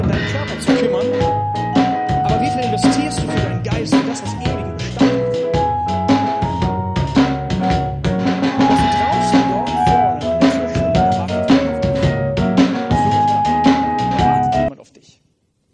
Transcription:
0.03 G1, floor tom
0.12 G#1 G#2 D#4 G#4 B4 D#5, kick, crash
0.47 D#2, closed hi-hat
0.65 D#2 D#4 G#4 B4 D#5, snare, closed hi-hat
1.01 G#2, closed hi-hat
1.10 D#4 G#4 B4 D#5, snare
1.20 G#1 G#5, kick, closed hi-hat
1.53 A#1 D#4 G#4 B4 D#5, closed hi-hat
1.73 B1 F#5, snare, closed hi-hat
1.91 D#4 G#4 B4 D#5
2.07 C#2 F#5, kick, closed hi-hat
2.19 D2
2.28 D#2 D#3 D#4 F#4 A#4 D#5, kick, closed hi-hat
2.46 closed hi-hat
2.62 A#1, closed hi-hat
2.82 A#1 D#4 F#4 A#4 F#5, snare, closed hi-hat
3.17 D#3, kick, closed hi-hat
3.27 D#4 F#4 A#4 D#5, snare
3.37 A#1, kick, closed hi-hat
3.71 D#3, kick, closed hi-hat
3.92 snare, closed hi-hat
4.09 G#5, snare
4.25 G#2 A#5, closed hi-hat
4.35 D#2 F#5
4.45 E2 E3 E4 G#4 B4 E5, kick, closed hi-hat
4.79 B1, closed hi-hat
4.91 closed hi-hat
4.99 B1 E4 G#4 B4 E5, snare, closed hi-hat
5.33 E3, closed hi-hat
5.43 E4 G#4 B4 E5
5.53 E2 G#5, kick, closed hi-hat
5.86 F#2 E4 G#4 B4 E5, closed hi-hat
6.08 G#2 G#5, snare, closed hi-hat
6.23 E4 G#4 B4 E5, snare
6.42 E2 A#5, kick, open hi-hat
6.51 F2
6.60 F#2 F#4 A#4 C#5 F#5, kick, closed hi-hat
6.96 C#2, kick, closed hi-hat
7.07 closed hi-hat
7.15 C#2 F#4 A#4 C#5 F#5, snare, closed hi-hat
7.50 F#3, kick, closed hi-hat
7.60 F#4 A#4 C#5 F#5, snare
7.70 C#2, kick, closed hi-hat
8.04 F#3 F#4 A#4 C#5 F#5, kick, closed hi-hat
8.25 F#5, snare
8.42 G#5, snare
8.51 G5
8.57 B2 G#5, snare
8.68 D#2 A#5, snare
8.78 E2 E3 B3 E4 G#4 B4 E5 G#5, kick, crash
8.96 closed hi-hat
9.12 B1 B3 E4 G#4 B4 E5, closed hi-hat
9.23 closed hi-hat
9.32 snare, closed hi-hat
9.49 B3 E4 G#4 B4 E5
9.58 A#5
9.67 D#2 G#5, closed hi-hat
9.75 F#5
9.80 G#5
9.87 E2 B3 E4 G#4 B4 E5 F#5, kick, closed hi-hat
10.21 E2 B3 E4 G#4 B4 E5, closed hi-hat
10.41 E2, snare, closed hi-hat
10.58 B3 E4 G#4 B4 E5
10.75 F2 E5, kick, closed hi-hat
10.95 F#2 A#3 C#4 F#4 A#4 C#5 F#5, kick, closed hi-hat
11.12 closed hi-hat
11.28 A#3 C#4 F#4 A#4 D#5 E5, closed hi-hat
11.48 D#2 C#5, snare, closed hi-hat
11.66 A#3 C#4 F#4 A#4 C#5
11.82 C#2, kick, closed hi-hat
11.94 snare
12.02 C#2 A#3 C#4 F#4 A#4 D#5, kick, closed hi-hat
12.37 F#3 A#3 C#4 F#4 A#4 E5, kick, closed hi-hat
12.57 snare, closed hi-hat
12.73 A#3 C#4 F#4 A#4 C#5, snare
12.90 G#1 G#2 B3 D#4 G#4 B4 D#5 G#5, kick, open hi-hat
13.01 G1
13.11 G#1 G#5, closed hi-hat
13.28 closed hi-hat
13.45 D#2 B3 D#4 G#4 B4 D#5, closed hi-hat
13.64 snare, closed hi-hat
13.82 B3 D#4 G#4 B4 D#5
13.98 B1, closed hi-hat
14.10 snare
14.16 C#2 B3 D#4 G#4 F#5 G#5, kick, closed hi-hat
14.20 B4 D#5
14.52 C#2 B3 D#4 G#4 B4 D#5 E5, closed hi-hat

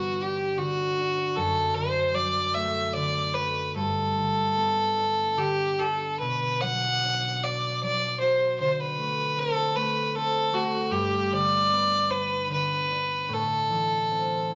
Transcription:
Already playing: G2 D3 B3 F#4
0.20 D4 G4
0.58 D3 F#4
0.98 D4
1.36 F#2 A4
1.75 D3 C5
2.15 F#3 D5
2.54 A3 E5
2.93 D3 D5
3.34 A3 B4
3.75 G2 A4
4.17 D3
4.56 B3
4.96 D4
5.37 D3 G4
5.79 D4 A4
6.20 B2 B4
6.62 F#3 F#5
7.03 D4
7.43 F#4 D5
7.83 F#3 D5
8.20 F#4 C5
8.60 D3 C5
8.71 C5
8.80 B4
8.98 A3
9.38 C4 A4
9.76 A3 B4
10.07 B4
10.16 C4 A4
10.53 A3 F#4
10.90 G2 G4
11.32 D3 D5
11.70 B3
12.09 D4 B4
12.49 D3 B4
12.91 D4
13.29 A2
13.34 A4
13.70 E3
14.10 C4
14.51 E4

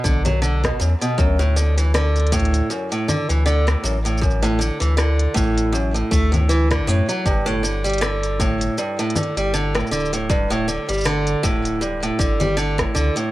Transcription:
0.04 B1 D3, kick, shaker
0.25 F#3, closed hi-hat, low conga, shaker
0.42 D3, shaker
0.63 B2, kick, cross-stick, closed hi-hat, shaker
0.80 E2 F#2, shaker
1.01 B2, closed hi-hat, shaker
1.18 D2 F#2, kick, shaker
1.39 A2, shaker
1.56 D3, shaker
1.78 E3, closed hi-hat, shaker
1.94 D3, cross-stick, shaker
2.16 closed hi-hat, shaker
2.20 closed hi-hat
2.27 closed hi-hat
2.32 A2, kick, closed hi-hat, shaker
2.40 closed hi-hat
2.45 closed hi-hat
2.54 closed hi-hat, shaker
2.70 F#2, shaker
2.92 A2, closed hi-hat, shaker
3.08 D3, low conga, shaker
3.29 D2 E3, closed hi-hat, shaker
3.46 D3, shaker
3.67 A2, cross-stick, closed hi-hat, shaker
3.84 A1 F#2, shaker
4.05 A2, closed hi-hat, shaker
4.18 F#2, shaker
4.22 kick, shaker
4.30 shaker
4.42 A2, closed hi-hat, shaker
4.59 D3, shaker
4.80 D2 E3, closed hi-hat, shaker
4.97 D3, cross-stick, shaker
5.19 closed hi-hat
5.34 A1 A2, kick, shaker
5.58 closed hi-hat, shaker
5.73 F#2, shaker
5.94 A2, closed hi-hat, shaker
6.11 D2 A3, kick, shaker
6.32 A2, closed hi-hat, low conga, shaker
6.49 E3, shaker
6.71 D3, kick, cross-stick, closed hi-hat, shaker
6.87 F#2 A2, shaker
7.09 F#3, closed hi-hat, shaker
7.26 G1 G2, kick, shaker
7.46 A2, closed hi-hat, shaker
7.63 D3, shaker
7.84 G3, closed hi-hat, shaker
7.90 closed hi-hat
7.93 closed hi-hat
7.98 D3, closed hi-hat
8.02 cross-stick, shaker
8.23 closed hi-hat, shaker
8.40 A2, kick, shaker
8.61 closed hi-hat, shaker
8.78 G2, shaker
8.99 A2, closed hi-hat, shaker
9.10 closed hi-hat
9.16 D3, low conga, shaker
9.23 closed hi-hat
9.37 G1 G3, closed hi-hat, shaker
9.54 D3, shaker
9.75 A2, cross-stick, closed hi-hat, shaker
9.80 shaker
9.87 shaker
9.91 D1 D3, shaker
10.00 shaker
10.05 shaker
10.13 A2, closed hi-hat, shaker
10.30 G2, kick, shaker
10.50 A2, closed hi-hat, shaker
10.68 D3, shaker
10.89 G1 G3, closed hi-hat, shaker
10.93 shaker
10.98 shaker
11.01 shaker
11.03 D3, cross-stick, shaker
11.27 closed hi-hat, shaker
11.43 D1 A2, kick, shaker
11.65 closed hi-hat, shaker
11.81 G2, shaker
12.03 A2, closed hi-hat, shaker
12.19 G1 D3, kick, shaker
12.40 G3, closed hi-hat, low conga, shaker
12.57 D3, shaker
12.78 A2, kick, cross-stick, closed hi-hat, shaker
12.95 C#2 D3, shaker
13.16 A2, closed hi-hat, shaker

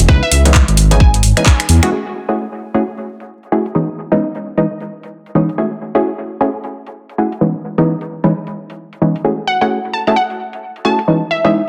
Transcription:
0.08 C#2 E3 G#3 B3 C#4 D#4 B4, kick
0.23 E5
0.31 C#2 E5, open hi-hat
0.45 E3 G#3 B3 C#4 D#4, closed hi-hat
0.54 kick, clap
0.68 G#1, closed hi-hat
0.77 open hi-hat
0.91 E3 G#3 B3 C#4 D#4 G#5, closed hi-hat
1.00 G#5, kick
1.14 closed hi-hat
1.23 open hi-hat
1.37 E3 G#3 B3 C#4 D#4 G#5, finger snap, closed hi-hat
1.46 G#5, kick, clap
1.60 finger snap, closed hi-hat
1.69 E2, open hi-hat
1.83 E3 G#3 B3 C#4 F#4, finger snap, closed hi-hat
1.92 A3 C#4 E4 G#4
2.29 A3 C#4 E4 F#4 G#4, closed hi-hat
2.74 A3 C#4 E4 F#4 G#4, closed hi-hat
2.97 closed hi-hat
3.20 closed hi-hat
3.43 closed hi-hat
3.52 A3 C#4 E4 F#4 G#4
3.66 closed hi-hat
3.75 E3 G#3 B3 C#4 D#4
4.12 E3 G#3 B3 C#4 D#4, closed hi-hat
4.35 closed hi-hat
4.58 E3 G#3 B3 C#4 D#4, closed hi-hat
4.80 closed hi-hat
5.03 closed hi-hat
5.26 closed hi-hat
5.35 E3 G#3 B3 C#4 D#4
5.49 closed hi-hat
5.58 A3 C#4 E4 F#4 G#4
5.95 A3 C#4 E4 F#4 G#4, closed hi-hat
6.41 A3 C#4 E4 F#4 G#4, closed hi-hat
6.64 closed hi-hat
6.87 closed hi-hat
7.09 closed hi-hat
7.18 A3 C#4 E4 F#4 G#4
7.32 closed hi-hat
7.41 E3 G#3 B3 C#4 D#4
7.78 E3 G#3 B3 C#4 D#4, closed hi-hat
8.01 closed hi-hat
8.24 E3 G#3 B3 C#4 D#4, closed hi-hat
8.47 closed hi-hat
8.70 closed hi-hat
8.93 closed hi-hat
9.02 E3 G#3 B3 C#4 D#4
9.16 closed hi-hat
9.24 A3 C#4 E4 F#4 G#4
9.47 F#5
9.61 A3 C#4 E4 F#4 G#4 F#5, closed hi-hat
9.93 A5
10.07 A3 C#4 E4 F#4 G#4 A5, closed hi-hat
10.16 F#5
10.30 closed hi-hat
10.53 closed hi-hat
10.76 closed hi-hat
10.85 A3 C#4 E4 F#4 G#4 A5
10.99 closed hi-hat
11.08 E3 G#3 B3 C#4 D#4
11.31 E5
11.44 E3 G#3 B3 C#4 D#4 E5, closed hi-hat

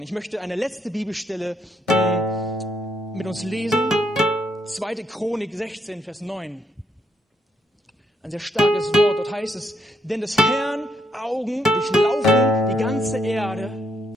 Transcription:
1.88 A2 A4
3.72 A4
3.91 G#4
4.16 A4 C#5
8.59 G#4
8.94 G#4
10.38 A4
11.65 A4
11.94 G#4
12.24 A2 A4

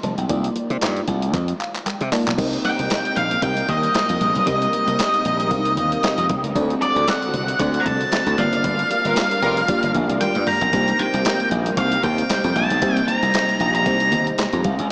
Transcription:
0.03 F1 A5, closed hi-hat, high conga
0.18 B1 G5, closed hi-hat
0.29 C2 A#3 D#4 F4 D5, kick, closed hi-hat, muted conga
0.44 closed hi-hat
0.56 closed hi-hat, muted conga
0.70 C3, closed hi-hat
0.81 G2, snare, clap, closed hi-hat, high conga
0.97 closed hi-hat
1.08 C2, kick, closed hi-hat
1.22 closed hi-hat
1.34 F2, kick, clap, closed hi-hat, muted conga
1.48 closed hi-hat
1.60 F5, clap, closed hi-hat
1.75 clap, closed hi-hat
1.86 G5, clap, closed hi-hat, high conga
2.01 C3, closed hi-hat
2.11 A#3 D#4 F4 D5 A5, clap, open hi-hat, high conga
2.27 B1, clap, closed hi-hat
2.38 C2 C3 G3 A#3 C4 D#4 G4 A#4 D#5, kick, closed hi-hat, crash, muted conga
2.53 closed hi-hat
2.65 G5, closed hi-hat, muted conga
2.79 C2, closed hi-hat
2.90 snare, clap, closed hi-hat, high conga
3.05 closed hi-hat
3.16 A#1 F5, closed hi-hat
3.31 closed hi-hat
3.42 C2 C4 D#4 G4 A#4 D#5 G5, kick, closed hi-hat, muted conga
3.57 closed hi-hat
3.69 D#2 D#5, kick, closed hi-hat
3.83 closed hi-hat
3.94 snare, clap, closed hi-hat, high conga
4.09 F2, closed hi-hat
4.21 A#1, closed hi-hat, high conga
4.35 B1, closed hi-hat
4.47 C2 C4 D#4 G4 A#4 D#5, kick, closed hi-hat, muted conga
4.62 closed hi-hat
4.73 closed hi-hat, muted conga
4.87 C2, closed hi-hat
4.99 snare, clap, closed hi-hat, high conga
5.14 closed hi-hat
5.25 A#1, closed hi-hat
5.40 closed hi-hat
5.51 C2 C4 D4 G4 A#4 F5, kick, closed hi-hat, muted conga
5.57 D#4
5.65 closed hi-hat
5.77 D#2, closed hi-hat, muted conga, low conga
5.92 closed hi-hat
6.03 D#5, snare, clap, closed hi-hat, high conga
6.18 F2, closed hi-hat
6.29 C2 G5, kick, closed hi-hat, high conga
6.44 C#2, closed hi-hat
6.55 D2 D3 A3 C4 D4 F#4 A4 D5, kick, closed hi-hat, muted conga
6.70 closed hi-hat
6.82 D5, closed hi-hat, muted conga
6.96 D2, closed hi-hat
7.08 F#5, snare, clap, closed hi-hat, high conga
7.22 closed hi-hat
7.34 C2, closed hi-hat
7.48 closed hi-hat
7.59 D2 C4 D4 F#4 A4 D5 F#5, kick, closed hi-hat, muted conga
7.74 closed hi-hat
7.80 A#5
7.86 C2 A5, kick, closed hi-hat, muted conga
8.01 closed hi-hat
8.12 snare, clap, closed hi-hat, high conga
8.27 D2, closed hi-hat
8.38 G1 G3 A#3 D4 F4 G4 A#4 D5 F5, closed hi-hat, high conga
8.53 F#1, closed hi-hat
8.64 G1, kick, closed hi-hat, muted conga
8.79 closed hi-hat
8.91 closed hi-hat, muted conga
9.05 G1 G3 F4 A#4, closed hi-hat
9.16 snare, clap, closed hi-hat, high conga
9.31 closed hi-hat
9.42 F1 G3 F4 A#4, kick, closed hi-hat
9.57 closed hi-hat
9.68 A#3 D4 F4 G4 D5, kick, closed hi-hat, muted conga
9.83 G1, closed hi-hat
9.94 A#1, closed hi-hat, low conga
10.09 C2, closed hi-hat
10.21 G5, closed hi-hat, high tom, high conga
10.35 G2, closed hi-hat
10.47 A#5, mid tom, open hi-hat, high conga
10.61 B1, closed hi-hat, floor tom
10.73 C2 C3 G3 A#3 C4 D#4 G4 C5, kick, closed hi-hat, muted conga
10.88 closed hi-hat
10.99 G5, closed hi-hat, muted conga
11.14 C2, closed hi-hat
11.25 snare, clap, closed hi-hat, high conga
11.40 closed hi-hat
11.51 A#1, closed hi-hat
11.66 closed hi-hat
11.77 C2 A#3 C4 D#4 G4 C5 F5, kick, closed hi-hat, muted conga
11.92 closed hi-hat
12.03 D#2 G5, kick, closed hi-hat, muted conga
12.18 closed hi-hat
12.30 snare, clap, closed hi-hat, high conga
12.44 F2, closed hi-hat
12.56 A#1 A5, closed hi-hat, high conga
12.70 B1, closed hi-hat
12.81 C2 A#3 C4 D#4 G4 C5, kick, closed hi-hat, muted conga
12.97 closed hi-hat
13.08 A#5, closed hi-hat, muted conga
13.23 C2, closed hi-hat
13.34 snare, clap, closed hi-hat, high conga
13.49 closed hi-hat
13.60 A#1, closed hi-hat
13.75 A#5, closed hi-hat
13.86 C2 A#3 C4 D#4 G4 C5, kick, closed hi-hat, muted conga
14.00 closed hi-hat
14.12 D#2, closed hi-hat, low conga
14.27 closed hi-hat
14.38 C6, snare, clap, closed hi-hat, high conga
14.53 F2, closed hi-hat
14.64 C2 F5, kick, closed hi-hat, high conga
14.79 C#2, closed hi-hat

